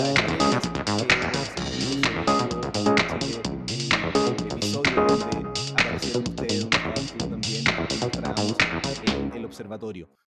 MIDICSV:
0, 0, Header, 1, 5, 480
1, 0, Start_track
1, 0, Key_signature, 4, "minor"
1, 0, Tempo, 468750
1, 1610, Time_signature, 4, 2, 24, 8
1, 10396, End_track
2, 0, Start_track
2, 0, Title_t, "Tine electric piano"
2, 0, Program_c, 0, 4
2, 410, Note_on_c, 0, 56, 82
2, 410, Note_on_c, 0, 61, 73
2, 410, Note_on_c, 0, 68, 87
2, 510, Note_off_c, 0, 56, 0
2, 510, Note_off_c, 0, 61, 0
2, 510, Note_off_c, 0, 68, 0
2, 2329, Note_on_c, 0, 61, 87
2, 2330, Note_on_c, 0, 56, 95
2, 2330, Note_on_c, 0, 68, 101
2, 2430, Note_off_c, 0, 56, 0
2, 2430, Note_off_c, 0, 61, 0
2, 2430, Note_off_c, 0, 68, 0
2, 2929, Note_on_c, 0, 56, 84
2, 2929, Note_on_c, 0, 61, 77
2, 2929, Note_on_c, 0, 68, 88
2, 3029, Note_off_c, 0, 56, 0
2, 3030, Note_off_c, 0, 61, 0
2, 3030, Note_off_c, 0, 68, 0
2, 4250, Note_on_c, 0, 56, 73
2, 4250, Note_on_c, 0, 61, 70
2, 4250, Note_on_c, 0, 68, 88
2, 4350, Note_off_c, 0, 56, 0
2, 4350, Note_off_c, 0, 61, 0
2, 4350, Note_off_c, 0, 68, 0
2, 5090, Note_on_c, 0, 56, 91
2, 5090, Note_on_c, 0, 61, 87
2, 5090, Note_on_c, 0, 68, 102
2, 5250, Note_off_c, 0, 56, 0
2, 5250, Note_off_c, 0, 61, 0
2, 5250, Note_off_c, 0, 68, 0
2, 10396, End_track
3, 0, Start_track
3, 0, Title_t, "Acid bass"
3, 0, Program_c, 1, 38
3, 0, Note_on_c, 1, 49, 75
3, 169, Note_on_c, 1, 44, 109
3, 185, Note_off_c, 1, 49, 0
3, 268, Note_off_c, 1, 44, 0
3, 289, Note_on_c, 1, 40, 103
3, 355, Note_off_c, 1, 40, 0
3, 409, Note_on_c, 1, 37, 83
3, 476, Note_off_c, 1, 37, 0
3, 530, Note_on_c, 1, 47, 82
3, 596, Note_off_c, 1, 47, 0
3, 648, Note_on_c, 1, 35, 86
3, 688, Note_off_c, 1, 35, 0
3, 768, Note_on_c, 1, 37, 111
3, 835, Note_off_c, 1, 37, 0
3, 889, Note_on_c, 1, 44, 77
3, 1009, Note_on_c, 1, 47, 79
3, 1024, Note_off_c, 1, 44, 0
3, 1049, Note_off_c, 1, 47, 0
3, 1130, Note_on_c, 1, 37, 106
3, 1169, Note_off_c, 1, 37, 0
3, 1249, Note_on_c, 1, 40, 100
3, 1315, Note_off_c, 1, 40, 0
3, 1371, Note_on_c, 1, 49, 76
3, 1469, Note_off_c, 1, 49, 0
3, 1609, Note_on_c, 1, 37, 105
3, 1730, Note_on_c, 1, 35, 79
3, 1745, Note_off_c, 1, 37, 0
3, 1849, Note_on_c, 1, 49, 77
3, 1865, Note_off_c, 1, 35, 0
3, 2089, Note_on_c, 1, 44, 108
3, 2104, Note_off_c, 1, 49, 0
3, 2188, Note_off_c, 1, 44, 0
3, 2211, Note_on_c, 1, 40, 100
3, 2276, Note_off_c, 1, 40, 0
3, 2330, Note_on_c, 1, 37, 81
3, 2396, Note_off_c, 1, 37, 0
3, 2450, Note_on_c, 1, 47, 76
3, 2516, Note_off_c, 1, 47, 0
3, 2570, Note_on_c, 1, 35, 86
3, 2609, Note_off_c, 1, 35, 0
3, 2689, Note_on_c, 1, 37, 104
3, 2755, Note_off_c, 1, 37, 0
3, 2809, Note_on_c, 1, 44, 78
3, 2930, Note_on_c, 1, 47, 75
3, 2946, Note_off_c, 1, 44, 0
3, 2969, Note_off_c, 1, 47, 0
3, 3050, Note_on_c, 1, 37, 99
3, 3090, Note_off_c, 1, 37, 0
3, 3171, Note_on_c, 1, 40, 101
3, 3236, Note_off_c, 1, 40, 0
3, 3289, Note_on_c, 1, 49, 76
3, 3388, Note_off_c, 1, 49, 0
3, 3529, Note_on_c, 1, 37, 101
3, 3650, Note_on_c, 1, 35, 76
3, 3665, Note_off_c, 1, 37, 0
3, 3769, Note_on_c, 1, 49, 74
3, 3784, Note_off_c, 1, 35, 0
3, 4009, Note_on_c, 1, 44, 105
3, 4025, Note_off_c, 1, 49, 0
3, 4109, Note_off_c, 1, 44, 0
3, 4129, Note_on_c, 1, 40, 105
3, 4195, Note_off_c, 1, 40, 0
3, 4248, Note_on_c, 1, 37, 80
3, 4315, Note_off_c, 1, 37, 0
3, 4369, Note_on_c, 1, 47, 81
3, 4435, Note_off_c, 1, 47, 0
3, 4489, Note_on_c, 1, 35, 80
3, 4529, Note_off_c, 1, 35, 0
3, 4609, Note_on_c, 1, 37, 102
3, 4675, Note_off_c, 1, 37, 0
3, 4729, Note_on_c, 1, 44, 78
3, 4849, Note_on_c, 1, 47, 74
3, 4864, Note_off_c, 1, 44, 0
3, 4889, Note_off_c, 1, 47, 0
3, 4969, Note_on_c, 1, 37, 100
3, 5009, Note_off_c, 1, 37, 0
3, 5090, Note_on_c, 1, 40, 105
3, 5156, Note_off_c, 1, 40, 0
3, 5209, Note_on_c, 1, 49, 78
3, 5308, Note_off_c, 1, 49, 0
3, 5449, Note_on_c, 1, 37, 108
3, 5568, Note_on_c, 1, 35, 76
3, 5583, Note_off_c, 1, 37, 0
3, 5689, Note_on_c, 1, 49, 77
3, 5704, Note_off_c, 1, 35, 0
3, 5929, Note_on_c, 1, 44, 104
3, 5944, Note_off_c, 1, 49, 0
3, 6028, Note_off_c, 1, 44, 0
3, 6049, Note_on_c, 1, 40, 98
3, 6116, Note_off_c, 1, 40, 0
3, 6169, Note_on_c, 1, 37, 76
3, 6235, Note_off_c, 1, 37, 0
3, 6291, Note_on_c, 1, 47, 75
3, 6356, Note_off_c, 1, 47, 0
3, 6410, Note_on_c, 1, 35, 83
3, 6449, Note_off_c, 1, 35, 0
3, 6529, Note_on_c, 1, 37, 103
3, 6595, Note_off_c, 1, 37, 0
3, 6648, Note_on_c, 1, 44, 78
3, 6769, Note_on_c, 1, 47, 75
3, 6785, Note_off_c, 1, 44, 0
3, 6809, Note_off_c, 1, 47, 0
3, 6889, Note_on_c, 1, 37, 101
3, 6929, Note_off_c, 1, 37, 0
3, 7010, Note_on_c, 1, 40, 102
3, 7076, Note_off_c, 1, 40, 0
3, 7130, Note_on_c, 1, 49, 78
3, 7229, Note_off_c, 1, 49, 0
3, 7370, Note_on_c, 1, 37, 107
3, 7490, Note_on_c, 1, 35, 80
3, 7506, Note_off_c, 1, 37, 0
3, 7610, Note_on_c, 1, 49, 75
3, 7626, Note_off_c, 1, 35, 0
3, 7849, Note_on_c, 1, 44, 105
3, 7864, Note_off_c, 1, 49, 0
3, 7948, Note_off_c, 1, 44, 0
3, 7969, Note_on_c, 1, 40, 104
3, 8035, Note_off_c, 1, 40, 0
3, 8089, Note_on_c, 1, 37, 78
3, 8155, Note_off_c, 1, 37, 0
3, 8210, Note_on_c, 1, 47, 78
3, 8275, Note_off_c, 1, 47, 0
3, 8328, Note_on_c, 1, 35, 83
3, 8369, Note_off_c, 1, 35, 0
3, 8449, Note_on_c, 1, 37, 104
3, 8515, Note_off_c, 1, 37, 0
3, 8569, Note_on_c, 1, 44, 77
3, 8689, Note_on_c, 1, 47, 79
3, 8705, Note_off_c, 1, 44, 0
3, 8729, Note_off_c, 1, 47, 0
3, 8809, Note_on_c, 1, 37, 108
3, 8849, Note_off_c, 1, 37, 0
3, 8929, Note_on_c, 1, 40, 101
3, 8995, Note_off_c, 1, 40, 0
3, 9049, Note_on_c, 1, 49, 75
3, 9148, Note_off_c, 1, 49, 0
3, 9289, Note_on_c, 1, 37, 94
3, 9513, Note_off_c, 1, 37, 0
3, 10396, End_track
4, 0, Start_track
4, 0, Title_t, "Sub drop"
4, 0, Program_c, 2, 103
4, 1610, Note_on_c, 2, 60, 77
4, 3530, Note_off_c, 2, 60, 0
4, 10396, End_track
5, 0, Start_track
5, 0, Title_t, "Drums"
5, 51, Note_on_c, 9, 46, 57
5, 153, Note_off_c, 9, 46, 0
5, 170, Note_on_c, 9, 36, 121
5, 170, Note_on_c, 9, 42, 91
5, 174, Note_on_c, 9, 39, 125
5, 272, Note_off_c, 9, 36, 0
5, 273, Note_off_c, 9, 42, 0
5, 277, Note_off_c, 9, 39, 0
5, 291, Note_on_c, 9, 42, 40
5, 393, Note_off_c, 9, 42, 0
5, 410, Note_on_c, 9, 46, 102
5, 512, Note_off_c, 9, 46, 0
5, 530, Note_on_c, 9, 42, 55
5, 633, Note_off_c, 9, 42, 0
5, 650, Note_on_c, 9, 36, 125
5, 650, Note_on_c, 9, 42, 86
5, 752, Note_off_c, 9, 36, 0
5, 753, Note_off_c, 9, 42, 0
5, 770, Note_on_c, 9, 36, 60
5, 770, Note_on_c, 9, 42, 41
5, 872, Note_off_c, 9, 36, 0
5, 872, Note_off_c, 9, 42, 0
5, 889, Note_on_c, 9, 46, 103
5, 991, Note_off_c, 9, 46, 0
5, 1009, Note_on_c, 9, 42, 60
5, 1112, Note_off_c, 9, 42, 0
5, 1129, Note_on_c, 9, 36, 122
5, 1130, Note_on_c, 9, 42, 86
5, 1134, Note_on_c, 9, 39, 127
5, 1232, Note_off_c, 9, 36, 0
5, 1232, Note_off_c, 9, 42, 0
5, 1236, Note_off_c, 9, 39, 0
5, 1250, Note_on_c, 9, 42, 39
5, 1353, Note_off_c, 9, 42, 0
5, 1369, Note_on_c, 9, 36, 82
5, 1369, Note_on_c, 9, 46, 101
5, 1472, Note_off_c, 9, 36, 0
5, 1472, Note_off_c, 9, 46, 0
5, 1490, Note_on_c, 9, 42, 54
5, 1592, Note_off_c, 9, 42, 0
5, 1610, Note_on_c, 9, 36, 120
5, 1610, Note_on_c, 9, 42, 73
5, 1610, Note_on_c, 9, 49, 92
5, 1712, Note_off_c, 9, 36, 0
5, 1712, Note_off_c, 9, 42, 0
5, 1712, Note_off_c, 9, 49, 0
5, 1850, Note_on_c, 9, 46, 102
5, 1952, Note_off_c, 9, 46, 0
5, 1970, Note_on_c, 9, 42, 51
5, 2072, Note_off_c, 9, 42, 0
5, 2089, Note_on_c, 9, 36, 127
5, 2089, Note_on_c, 9, 42, 85
5, 2093, Note_on_c, 9, 39, 124
5, 2191, Note_off_c, 9, 42, 0
5, 2192, Note_off_c, 9, 36, 0
5, 2196, Note_off_c, 9, 39, 0
5, 2329, Note_on_c, 9, 46, 100
5, 2432, Note_off_c, 9, 46, 0
5, 2450, Note_on_c, 9, 42, 52
5, 2552, Note_off_c, 9, 42, 0
5, 2569, Note_on_c, 9, 36, 126
5, 2570, Note_on_c, 9, 42, 80
5, 2671, Note_off_c, 9, 36, 0
5, 2673, Note_off_c, 9, 42, 0
5, 2690, Note_on_c, 9, 42, 38
5, 2792, Note_off_c, 9, 42, 0
5, 2810, Note_on_c, 9, 46, 108
5, 2912, Note_off_c, 9, 46, 0
5, 2929, Note_on_c, 9, 42, 59
5, 3032, Note_off_c, 9, 42, 0
5, 3049, Note_on_c, 9, 36, 119
5, 3050, Note_on_c, 9, 42, 82
5, 3054, Note_on_c, 9, 39, 122
5, 3151, Note_off_c, 9, 36, 0
5, 3152, Note_off_c, 9, 42, 0
5, 3156, Note_off_c, 9, 39, 0
5, 3289, Note_on_c, 9, 36, 82
5, 3289, Note_on_c, 9, 46, 102
5, 3391, Note_off_c, 9, 36, 0
5, 3391, Note_off_c, 9, 46, 0
5, 3409, Note_on_c, 9, 42, 55
5, 3511, Note_off_c, 9, 42, 0
5, 3529, Note_on_c, 9, 36, 122
5, 3529, Note_on_c, 9, 42, 74
5, 3631, Note_off_c, 9, 36, 0
5, 3631, Note_off_c, 9, 42, 0
5, 3769, Note_on_c, 9, 46, 107
5, 3871, Note_off_c, 9, 46, 0
5, 3889, Note_on_c, 9, 46, 59
5, 3992, Note_off_c, 9, 46, 0
5, 4009, Note_on_c, 9, 36, 127
5, 4010, Note_on_c, 9, 42, 78
5, 4014, Note_on_c, 9, 39, 127
5, 4111, Note_off_c, 9, 36, 0
5, 4112, Note_off_c, 9, 42, 0
5, 4116, Note_off_c, 9, 39, 0
5, 4250, Note_on_c, 9, 46, 107
5, 4352, Note_off_c, 9, 46, 0
5, 4370, Note_on_c, 9, 42, 53
5, 4472, Note_off_c, 9, 42, 0
5, 4489, Note_on_c, 9, 36, 127
5, 4490, Note_on_c, 9, 42, 80
5, 4591, Note_off_c, 9, 36, 0
5, 4593, Note_off_c, 9, 42, 0
5, 4610, Note_on_c, 9, 42, 37
5, 4713, Note_off_c, 9, 42, 0
5, 4729, Note_on_c, 9, 46, 108
5, 4832, Note_off_c, 9, 46, 0
5, 4850, Note_on_c, 9, 42, 54
5, 4952, Note_off_c, 9, 42, 0
5, 4969, Note_on_c, 9, 36, 121
5, 4970, Note_on_c, 9, 42, 79
5, 4974, Note_on_c, 9, 39, 123
5, 5072, Note_off_c, 9, 36, 0
5, 5072, Note_off_c, 9, 42, 0
5, 5076, Note_off_c, 9, 39, 0
5, 5209, Note_on_c, 9, 36, 87
5, 5209, Note_on_c, 9, 46, 103
5, 5312, Note_off_c, 9, 36, 0
5, 5312, Note_off_c, 9, 46, 0
5, 5329, Note_on_c, 9, 42, 50
5, 5432, Note_off_c, 9, 42, 0
5, 5449, Note_on_c, 9, 36, 125
5, 5449, Note_on_c, 9, 42, 72
5, 5551, Note_off_c, 9, 42, 0
5, 5552, Note_off_c, 9, 36, 0
5, 5688, Note_on_c, 9, 46, 115
5, 5791, Note_off_c, 9, 46, 0
5, 5809, Note_on_c, 9, 42, 49
5, 5911, Note_off_c, 9, 42, 0
5, 5928, Note_on_c, 9, 42, 77
5, 5929, Note_on_c, 9, 36, 127
5, 5933, Note_on_c, 9, 39, 123
5, 6031, Note_off_c, 9, 42, 0
5, 6032, Note_off_c, 9, 36, 0
5, 6035, Note_off_c, 9, 39, 0
5, 6168, Note_on_c, 9, 46, 111
5, 6271, Note_off_c, 9, 46, 0
5, 6290, Note_on_c, 9, 42, 51
5, 6392, Note_off_c, 9, 42, 0
5, 6409, Note_on_c, 9, 36, 127
5, 6409, Note_on_c, 9, 42, 79
5, 6511, Note_off_c, 9, 42, 0
5, 6512, Note_off_c, 9, 36, 0
5, 6529, Note_on_c, 9, 42, 37
5, 6631, Note_off_c, 9, 42, 0
5, 6649, Note_on_c, 9, 46, 113
5, 6751, Note_off_c, 9, 46, 0
5, 6769, Note_on_c, 9, 42, 54
5, 6871, Note_off_c, 9, 42, 0
5, 6889, Note_on_c, 9, 36, 124
5, 6889, Note_on_c, 9, 42, 76
5, 6893, Note_on_c, 9, 39, 116
5, 6991, Note_off_c, 9, 42, 0
5, 6992, Note_off_c, 9, 36, 0
5, 6995, Note_off_c, 9, 39, 0
5, 7129, Note_on_c, 9, 36, 84
5, 7129, Note_on_c, 9, 46, 116
5, 7232, Note_off_c, 9, 36, 0
5, 7232, Note_off_c, 9, 46, 0
5, 7250, Note_on_c, 9, 42, 48
5, 7352, Note_off_c, 9, 42, 0
5, 7369, Note_on_c, 9, 36, 122
5, 7370, Note_on_c, 9, 42, 71
5, 7472, Note_off_c, 9, 36, 0
5, 7472, Note_off_c, 9, 42, 0
5, 7610, Note_on_c, 9, 46, 109
5, 7713, Note_off_c, 9, 46, 0
5, 7730, Note_on_c, 9, 46, 60
5, 7832, Note_off_c, 9, 46, 0
5, 7849, Note_on_c, 9, 36, 127
5, 7850, Note_on_c, 9, 42, 77
5, 7854, Note_on_c, 9, 39, 117
5, 7952, Note_off_c, 9, 36, 0
5, 7953, Note_off_c, 9, 42, 0
5, 7957, Note_off_c, 9, 39, 0
5, 8090, Note_on_c, 9, 46, 107
5, 8192, Note_off_c, 9, 46, 0
5, 8210, Note_on_c, 9, 42, 50
5, 8312, Note_off_c, 9, 42, 0
5, 8329, Note_on_c, 9, 36, 127
5, 8329, Note_on_c, 9, 42, 76
5, 8432, Note_off_c, 9, 36, 0
5, 8432, Note_off_c, 9, 42, 0
5, 8450, Note_on_c, 9, 42, 37
5, 8552, Note_off_c, 9, 42, 0
5, 8569, Note_on_c, 9, 46, 107
5, 8672, Note_off_c, 9, 46, 0
5, 8690, Note_on_c, 9, 42, 52
5, 8792, Note_off_c, 9, 42, 0
5, 8809, Note_on_c, 9, 42, 73
5, 8810, Note_on_c, 9, 36, 126
5, 8813, Note_on_c, 9, 39, 118
5, 8912, Note_off_c, 9, 36, 0
5, 8912, Note_off_c, 9, 42, 0
5, 8916, Note_off_c, 9, 39, 0
5, 9050, Note_on_c, 9, 36, 90
5, 9050, Note_on_c, 9, 46, 113
5, 9152, Note_off_c, 9, 36, 0
5, 9152, Note_off_c, 9, 46, 0
5, 9170, Note_on_c, 9, 42, 48
5, 9273, Note_off_c, 9, 42, 0
5, 9289, Note_on_c, 9, 38, 109
5, 9289, Note_on_c, 9, 43, 106
5, 9392, Note_off_c, 9, 38, 0
5, 9392, Note_off_c, 9, 43, 0
5, 10396, End_track
0, 0, End_of_file